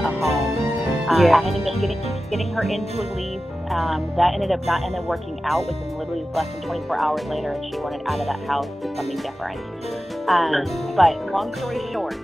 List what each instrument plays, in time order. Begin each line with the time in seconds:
Already playing: harpsichord D2 A#3 D4 G4, bassoon G3, violin section A#4
0.21 harpsichord C4 D4 F#4, violin section A5
0.26 harpsichord D2, double bass section D2, cello section D2, bassoon A3, viola section C4, violin section C5
0.55 double bass section D2, harpsichord D2, cello section D2, bassoon A#3, viola section C4, violin section D5 A#5
0.84 double bass section D2, cello section D2, harpsichord D2, bassoon A3, viola section C4, violin section C5 A5
1.11 double bass section G1, bassoon G3, harpsichord A#3 D4 G4, viola section A#3, violin section G5
1.15 harpsichord G2, cello section G2, violin section A#4
1.44 double bass section G1, harpsichord G2, cello section G2, viola section A#3
1.73 double bass section G1, harpsichord G2, cello section G2, viola section A#3
2.03 double bass section G1, harpsichord G2, cello section G2, viola section A#3, bassoon C4
2.32 double bass section G1, harpsichord G2, cello section G2, bassoon A#3, viola section A#3
2.61 double bass section G1, cello section G2, harpsichord G2, bassoon A3, viola section A#3
2.87 harpsichord A#3 D4 F4
2.91 harpsichord A#2, cello section A#2, bassoon A#3
3.21 bassoon C4
3.49 bassoon D4, viola section A#4, violin section D5 F5
3.78 harpsichord F2, cello section F2, bassoon D#4
4.08 bassoon D4
4.36 bassoon C4, viola section A#4, violin section D5 F5
4.63 cello section B2, harpsichord B2 D4 F4, bassoon B3
4.95 bassoon A3
5.22 bassoon G3, viola section G4, violin section D5 F5
5.50 cello section C3, harpsichord C3 C4 D#4, bassoon D#4
5.81 bassoon D4
6.09 bassoon C4, viola section G4, violin section C5 D#5
6.34 harpsichord A3 C4 D#4, bassoon D4
6.38 cello section F2, harpsichord F2
6.67 bassoon C4
6.95 bassoon A#3, viola section A4, violin section C5 D#5
7.25 cello section C2, harpsichord C2, bassoon A3
7.54 bassoon D4
7.82 bassoon C4, viola section A4, violin section C5 D#5
8.09 cello section G2, harpsichord G2 A#3 D4, bassoon A#3
8.41 bassoon A3
8.68 bassoon G3, viola section G4, violin section G4 D5
8.95 cello section C3, harpsichord C3 A#3 D#4
9.55 viola section G4, violin section A#4 D#5
9.82 cello section A#2, harpsichord A#2 A#3 D4, bassoon A#3
10.13 bassoon D4
10.41 viola section G4, bassoon G4, violin section A#4 D5
10.66 harpsichord C3 A3 D#4, cello section C3, bassoon F4
10.98 bassoon D#4
11.27 bassoon D4, viola section G4, violin section A4 D#5
11.53 harpsichord C3 A3 D4, cello section C3, bassoon C4
11.85 bassoon A#3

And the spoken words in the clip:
a home. Uh, yeah. I ended up getting getting her into a lease. Um, that ended up not ended up working out within literally less than 24 hours later, and she wanted out of that house to something different. Um, but long story short,